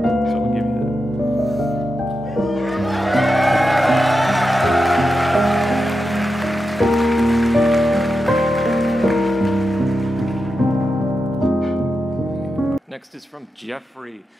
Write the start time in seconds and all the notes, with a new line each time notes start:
0.04 D2 B4 F5
0.43 B2
0.81 D3
1.19 B3 D5
1.39 D#5
1.59 D3 F5
1.99 D4 G5
2.36 C2 D#4 A#4
2.76 G2
3.06 D#5
3.13 C3 D5
3.52 D#3
3.89 C3 D#5
4.26 G3
4.62 F2 G#4 F5
4.98 C3
5.34 G#3 G#4 D#5
5.69 C4
6.06 G#3
6.43 D#4
6.80 D#2 G4 A#4
7.18 A#2
7.54 D#3 D5
7.93 G3
8.28 D#3 C5
8.66 A#3
9.04 C2 D#4 A#4
9.40 G2
9.79 C3
10.19 D#3
10.59 C3 D#3 G3 C4
10.99 G3
11.41 F2 G#3 C4 D#4
11.80 C3
12.19 D#3
12.58 C#4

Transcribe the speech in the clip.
So I'll give you that. Next is from Jeffrey.